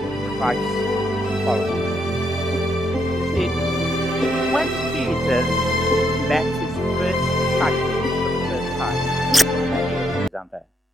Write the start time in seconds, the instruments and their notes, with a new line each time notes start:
Already playing: french horn section A3 G4, viola section A3 G4, harp A4 G5
0.01 double bass section G1, felt piano G2, harp G2, cello section G2, violin section B4 B5
0.23 harp D3
0.43 felt piano D3, harp B3
0.64 harp A4
0.85 felt piano B3 G4 A4, harp G5
1.27 harp B3, felt piano B3, violin section E5 E6
1.48 harp D3
1.68 double bass section F1, felt piano F2, cello section F2, harp F2, violin section D5 D6
1.90 harp C3
2.11 felt piano C3, harp C4
2.31 harp A4
2.52 felt piano C4 G4 A4, harp G5
2.72 harp A4
2.93 felt piano C4, harp C4, violin section C5 C6
3.15 harp C3
3.36 double bass section E1, harp E2, cello section E2, timpani E2, felt piano E2, viola section C4 G4, french horn section C4 G4, violin section D5 D6
3.57 harp E3
3.79 felt piano E3, harp C4
4.21 felt piano C4 G4 C5, violin section E5 E6
4.64 felt piano C4, harp C4
4.85 harp E3
5.06 felt piano E2, harp E2, viola section A3 A4, french horn section A3 A4, violin section C5 C6
5.28 harp E3
5.49 felt piano E3, harp C4
5.91 felt piano C4 A4 C5, harp A5
6.33 felt piano C4, violin section A4 A5
6.55 harp E3
6.75 double bass section F1, cello section F2, harp F2, felt piano F2, french horn section G4, viola section G4, violin section C5 C6
6.96 harp C3
7.19 felt piano C3, harp C4
7.40 harp A4
7.61 felt piano C4 G4 A4, harp G5
7.83 harp A4
8.03 harp C4, felt piano C4, violin section B4 B5
8.25 harp C3
8.46 harp F2, felt piano F2, viola section C4 D4, french horn section C4 A4, violin section A4 A5
8.68 harp C3
8.89 felt piano C3, harp C4
9.10 harp A4
9.31 felt piano C4 D4 A4, harp D5
9.52 harp A4
9.72 felt piano C4, harp C4, violin section F4 F5
9.94 harp C3
10.15 double bass section G1, felt piano G2, cello section G2, harp G2, french horn section B3, viola section B3, violin section E4 E5